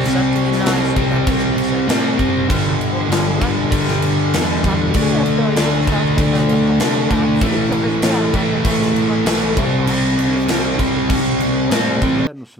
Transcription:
<<
  \new Staff \with { instrumentName = "Overdriven electric guitar" } { \clef bass \time 4/4 \key c \major \tempo 4 = 98 <c g c'>4 <c g c'>8 <c g c'>8 <c g c'>4 <c g c'>8 <c g c'>8 | <g, d g>4 <g, d g>8 <g, d g>8 <g, d g>4 <g, d g>8 <g, d g>8 | <d a d'>4 <d a d'>8 <d a d'>8 <d a d'>4 <d a d'>8 <d a d'>8 | <a, e a>4 <a, e a>8 <a, e a>8 <a, e a>4 <a, e a>8 <c g c'>8 |
<c g c'>4 <c g c'>8 <c g c'>8 <c g c'>4 <c g c'>8 <c g c'>8 | }
  \new Staff \with { instrumentName = "Picked electric bass" } { \clef bass \time 4/4 \key c \major c,8 c,8 c,8 c,8 c,8 c,8 a,8 fis,,8 | g,,8 g,,8 g,,8 g,,8 g,,8 g,,8 e,8 e,8 | d,8 d,8 d,8 d,8 d,8 d,8 c8 d,8 | a,,8 a,,8 a,,8 a,,8 a,,8 a,,8 b,,8 c,8 |
c,8 c,8 c,8 c,8 c,8 c,8 a,8 a,,8 | }
  \new DrumStaff \with { instrumentName = "Drums" } \drummode { \time 4/4 cymc8 cymc16 sn16 <cymc sn>8 <cymc bd>8 <cymc bd>8 cymc8 <cymc sn>8 <cymc bd>8 | <cymc bd>8 cymc8 <cymc sn>8 <cymc bd>8 <cymc bd>16 sn16 cymc8 <cymc sn>8 <cymc bd>8 | <cymc bd>8 cymc8 <cymc sn>8 <cymc bd>8 <cymc bd>16 sn16 cymc8 <cymc sn>8 <cymc bd>8 | <cymc bd>8 cymc8 <cymc sn>8 <cymc bd>8 <cymc bd>16 sn16 cymc8 <cymc sn>8 <cymc bd>8 |
cymc8 cymc8 <cymc sn>8 <cymc bd>8 <cymc bd>8 cymc8 <cymc sn>8 <cymc bd>8 | }
>>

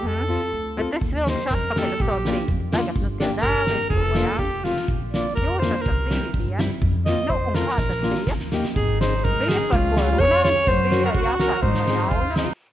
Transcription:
<<
  \new Staff \with { instrumentName = "Alto saxophone" } { \time 2/4 \key bes \major \tempo 4 = 124 a'4. r8 | r8 c''8 bes'8 a'8 | g'4 r4 | r8 d'8 bes'4 |
a'4 g'8 f'8 | r8 d''8 bes'8 c''8 | bes'4 r4 | r8 ees''8 c''8 bes'8~ |
bes'4 r4 | \key aes \mixolydian aes'8 c''8 bes'8 aes'8 | f'4 des''8 des''8 | c''8. bes'16 ges'8 bes'8 |
c''4. r8 | }
  \new Staff \with { instrumentName = "Trumpet" } { \time 2/4 \key bes \major r2 | r2 | r2 | r2 |
r2 | r2 | r2 | r2 |
r2 | \key aes \mixolydian ees'2 | des'2 | ges'2 |
ees'4 f'8 ees'8 | }
  \new Staff \with { instrumentName = "Steel-string acoustic guitar" } { \time 2/4 \key bes \major r8 <c' f' a'>8 r8 <c' f' a'>8 | r8 <bes ees' g'>8 r8 <bes ees' g'>8 | r8 <bes d' f'>8 r8 <bes d' f'>8 | r8 <bes d' g'>8 r8 <bes d' g'>8 |
r8 <bes d' f'>8 r8 <a c' f'>8 | r8 <bes d' f'>8 r8 <bes d' f'>8 | r8 <g c' e'>8 r8 <g c' e'>8 | r8 <bes c' f'>8 r8 <a c' f'>8 |
r8 <bes d' f'>8 r8 <bes ees' g'>8 | \key aes \mixolydian r8 <des' ees' aes'>8 r8 <des' ees' aes'>8 | r8 <des' f' aes'>8 r8 <des' f' aes'>8 | r8 <des' ges' bes'>8 r8 <des' ges' bes'>8 |
r8 <c' ees' aes'>8 r8 <c' ees' aes'>8 | }
  \new Staff \with { instrumentName = "Upright bass" } { \clef bass \time 2/4 \key bes \major f,4 d,4 | ees,4 f,4 | bes,,4 f,4 | g,,4 g,,4 |
f,,4 f,,4 | bes,,4 f,4 | c,4 g,4 | f,4 f,4 |
bes,,4 ees,4 | \key aes \mixolydian aes,,4 aes,4 | des,4 f,4 | ges,4 des,4 |
aes,4 ees,4 | }
  \new DrumStaff \with { instrumentName = "Drums" } \drummode { \time 2/4 r4 r4 | bd8 sn8 <bd sn>8 sn8 | bd8 sn8 bd8 sn8 | bd8 sn8 bd8 sn8 |
bd8 sn8 bd8 sn16 sn16 | bd8 sn8 bd8 sn8 | bd8 sn8 bd8 sn8 | bd8 sn8 bd8 sn8 |
<bd sn>16 sn16 sn16 sn16 <bd sn>16 sn16 sn16 sn16 | bd8 sn8 bd8 sn8 | bd8 sn8 bd8 sn8 | bd8 sn8 bd8 sn8 |
bd16 sn16 sn8 bd8 sn8 | }
>>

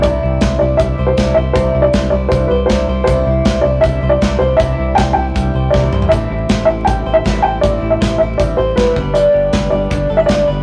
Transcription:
<<
  \new Staff \with { instrumentName = "Upright piano" } { \time 4/4 \key c \major \tempo 4 = 158 d''4. d''8 e''8. c''8. e''8 | c''8. d''8. d''8 c''8 b'8 c''4 | c''4. d''8 e''8. d''8. c''8 | e''4 g''8 g''4. d''4 |
e''4. e''8 g''8. e''8. g''8 | d''8. e''8. e''8 d''8 c''8 b'4 | d''4 r8 d''4~ d''16 e''16 d''4 | }
  \new Staff \with { instrumentName = "Clean electric guitar" } { \time 4/4 \key c \major c8 e'8 c''8 e'8 g8 c''8 e'8 c''8 | c8 e'8 c''8 e'8 g8 c''8 e'8 c''8 | c8 e'8 c''8 e'8 g8 c''8 e'8 c''8 | c8 e'8 c''8 e'8 g8 c''8 e'8 c''8 |
a,8 e'8 c''8 e'8 g8 c''8 e'8 c''8 | a,8 e'8 c''8 e'8 g8 c''8 e'8 g8 | g8 g'8 b'8 g'8 d'8 a'16 b'16 f'16 g'16 b'8 | }
  \new Staff \with { instrumentName = "Twelve-string acoustic guitar" } { \time 4/4 \key c \major <c e g d' e'>4. <g d' e'>8 <e g d' e'>8 <g d' e'>8 <c e g d' e'>8 <g d' e'>8 | <c e g d' e'>4. <g d' e'>8 <e g d' e'>8 <g d' e'>8 <c e g d' e'>8 <g d' e'>8 | <c e g d' e'>4. <g d' e'>8 <e g d' e'>8 <g d' e'>8 <c e g d' e'>8 <g d' e'>8 | <c e g d' e'>4. <g d' e'>8 <e g d' e'>8 <g d' e'>8 <c e g d' e'>8 <g d' e'>8 |
<a, e g c' e'>4. <g c' e'>8 <e g c' e'>8 <g c' e'>8 <a, e g c' e'>8 <g c' e'>8 | <a, e g c' e'>4. <g c' e'>8 <e g c' e'>8 <g c' e'>8 <a, e g c' e'>8 <g b d'>8 | <g, d g b d'>4. <g b d'>8 <d g b d'>8 <g b d'>8 <g, d g b d'>8 <g b d'>8 | }
  \new Staff \with { instrumentName = "Analog synth bass" } { \clef bass \time 4/4 \key c \major c,8 c,8 c,8 c,8 c,8 c,8 c,8 c,8 | c,8 c,8 c,8 c,8 c,8 c,8 c,8 c,8 | c,8 c,8 c,8 c,8 c,8 c,8 c,8 c,8 | c,8 c,8 c,8 c,8 c,8 c,8 c,8 c,8 |
a,,8 a,,8 a,,8 a,,8 a,,8 a,,8 a,,8 a,,8 | a,,8 a,,8 a,,8 a,,8 a,,8 a,,8 a,,8 g,,8~ | g,,8 g,,8 g,,8 g,,8 g,,8 g,,8 g,,8 g,,8 | }
  \new DrumStaff \with { instrumentName = "Drums" } \drummode { \time 4/4 <hh bd>4 <hh bd sn>4 <hh bd>4 <hh bd sn>4 | <hh bd>4 <hh bd sn>4 <hh bd>4 <hh bd sn>4 | <hh bd>4 <hh bd sn>4 <hh bd>4 <hh bd sn>4 | <hh bd>4 <hh bd sn>4 <hh bd>4 <bd sn>16 tommh16 toml16 tomfh16 |
<hh bd>4 <hh bd sn>4 <hh bd>4 <hh bd sn>4 | <hh bd>4 <hh bd sn>4 <hh bd>4 <hh bd sn>8 bd8 | hh4 <hh bd sn>4 <hh bd>4 <hh bd sn>4 | }
>>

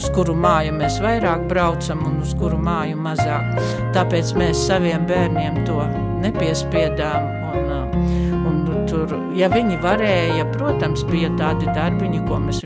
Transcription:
<<
  \new Staff \with { instrumentName = "Upright piano" } { \time 4/4 \key bes \minor \tempo 4 = 76 des''8 ees''8 f''8 c''4 r4. | f''8 c''8 bes'8 aes'4 bes'16 f''8. r8 | des''8 ees''8 f''8 des''4 r4. | f''8 c''8 bes'8 aes'4 bes'16 f''8. r8 | }
  \new Staff \with { instrumentName = "Steel-string acoustic guitar" } { \time 4/4 \key bes \minor r1 | <aes f'>8 des'8 aes8 f'8 des'8 f'8 des'8 f'8 | <aes f'>4 aes8 f'4 f'8 c'8 f'8 | <aes f'>8 des'8 aes8 f'8 des'8 f'8 des'8 f'8 | }
  \new Staff \with { instrumentName = "Nylon-string guitar" } { \time 4/4 \key bes \minor r8 aes8 c'8 f'8 f8 c'8 aes8 c'8 | bes,8 aes8 des'8 f'8 f8 des'8 aes8 des'8 | r8 aes4 f'8 f8 c'8 aes8 c'8 | bes,8 aes8 des'8 f'8 f8 des'8 aes8 des'8 | }
  \new Staff \with { instrumentName = "Upright bass" } { \clef bass \time 4/4 \key bes \minor des,4 aes,,8 c,8 des,8 des,4 r8 | bes,,8. bes,,8. des,8 bes,,8 aes,,8 bes,,8 aes,,8 | des,4 aes,,8 c,8 des,8 des,4 r8 | bes,,8. bes,,8. des,8 bes,,8 aes,,8 bes,,8 aes,,8 | }
>>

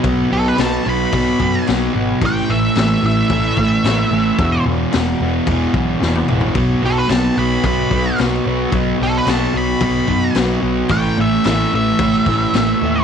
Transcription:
<<
  \new Staff \with { instrumentName = "Lead electric guitar" } { \time 4/4 \key b \phrygian \tempo 4 = 110 r8 a'16 b'16 a''8 b''8 b''4 r4 | g''8 e''8 e''8 e''2~ e''8~ | e''8 r2. r8 | r8 a'16 b'16 a''8 b''8 b''4 r4 |
r8 a'16 b'16 a''8 b''8 b''4 r4 | g''8 e''8 e''8 e''2~ e''8 | }
  \new Staff \with { instrumentName = "Distorted electric guitar" } { \clef bass \time 4/4 \key b \phrygian <b, fis b>8 <b, fis b>8 <b, fis b>8 <b, fis b>8 <b, fis b>8 <b, fis b>8 <b, fis b>8 <b, fis b>8 | <a, e a>8 <a, e a>8 <a, e a>8 <a, e a>8 <a, e a>8 <a, e a>8 <a, e a>8 <a, e a>8 | <e, b, e>8 <e, b, e>8 <e, b, e>8 <e, b, e>8 <e, b, e>8 <e, b, e>8 <e, b, e>8 <e, b, e>8 | <b, fis b>8 <b, fis b>8 <b, fis b>8 <b, fis b>8 <b, fis b>8 <b, fis b>8 <b, fis b>8 <b, fis b>8 |
<b, fis b>8 <b, fis b>8 <b, fis b>8 <b, fis b>8 <b, fis b>8 <b, fis b>8 <b, fis b>8 <b, fis b>8 | <a, e a>8 <a, e a>8 <a, e a>8 <a, e a>8 <a, e a>8 <a, e a>8 <a, e a>8 <a, e a>8 | }
  \new Staff \with { instrumentName = "Picked electric bass" } { \clef bass \time 4/4 \key b \phrygian b,,8 b,,8 b,,8 b,,8 b,,8 fis,8 b,,8 gis,,8 | a,,8 a,,8 a,,8 a,,8 a,,8 a,,8 a,,8 a,,8 | e,,8 e,,8 e,,8 e,,8 e,,8 b,,8 e,,8 a,,8 | b,,8 b,,8 b,,8 b,,8 b,,8 b,,8 b,,8 b,,8 |
b,,8 b,,8 b,,8 b,,8 b,,8 fis,8 b,,8 b,,8 | a,,8 a,,8 a,,8 a,,8 a,,8 a,,8 a,,8 dis,8 | }
  \new DrumStaff \with { instrumentName = "Drums" } \drummode { \time 4/4 <cymc bd>4 <cymc sn>4 <cymc bd>8 bd8 <cymc sn>4 | <cymc bd>4 <cymc sn>4 <cymc bd>8 bd8 <cymc sn>4 | <cymc bd>4 <cymc sn>4 <cymc bd>8 bd8 sn16 tommh16 toml16 tomfh16 | <cymc bd>4 <cymc sn>4 <cymc bd>8 bd8 <cymc sn>4 |
<cymc bd>4 <cymc sn>4 <cymc bd>8 bd8 <cymc sn>4 | <cymc bd>4 <cymc sn>4 <cymc bd>8 bd8 <cymc sn>4 | }
>>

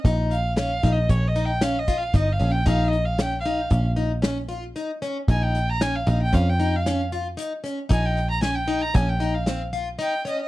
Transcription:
<<
  \new Staff \with { instrumentName = "Violin" } { \time 5/4 \key bes \dorian \tempo 4 = 114 r8 f''8 \tuplet 3/2 { f''4 ees''8 des''8 ees''8 g''8 f''8 ees''8 f''8 ees''8 f''8 g''8 } | \tuplet 3/2 { f''8 ees''8 f''8 g''8 f''4~ } f''16 r2 r8. | aes''16 g''8 bes''16 aes''16 f''8 g''16 f''16 g''8 f''8 r4. r16 | aes''16 g''8 bes''16 aes''16 g''8 bes''16 aes''16 g''8 f''8 r8. g''8 ees''16 ees''16 | }
  \new Staff \with { instrumentName = "Twelve-string acoustic guitar" } { \time 5/4 \key bes \dorian ees'4 des'8 ees'8 des'8 ees'8 des'8 f'8 ees'8 des'8 | ees'4 des'8 ees'8 des'8 ees'8 des'8 f'8 ees'8 des'8 | ees'4 des'8 ees'8 des'8 ees'8 des'8 f'8 ees'8 des'8 | ees'4 des'8 ees'8 des'8 ees'8 c'8 f'8 ees'8 des'8 | }
  \new Staff \with { instrumentName = "Picked electric bass" } { \clef bass \time 5/4 \key bes \dorian bes,,4. bes,,8 bes,,2 g,,8 bes,,8 | bes,,2 bes,,2 r4 | bes,,4. bes,,8 f,2 r4 | bes,,2 bes,,2 r4 | }
  \new DrumStaff \with { instrumentName = "Drums" } \drummode { \time 5/4 <hh bd>8 hh8 <hh sn>8 <hh bd sn>8 <hh bd>8 hh8 <hh sn>8 <hh bd sn>8 <hh bd>8 hh8 | <hh bd>8 hh8 <hh sn>8 <hh sn>8 <hh bd>8 hh8 <hh sn>8 hh8 hh8 hh8 | <hh bd>8 <hh sn>8 <hh sn>8 hh8 <hh bd sn>8 hh8 <hh sn>8 hh8 hh8 hh8 | <hh bd>8 <hh sn>8 <hh sn>8 hh8 <hh bd>8 <hh sn>8 <hh sn>8 hh8 hh8 hh8 | }
>>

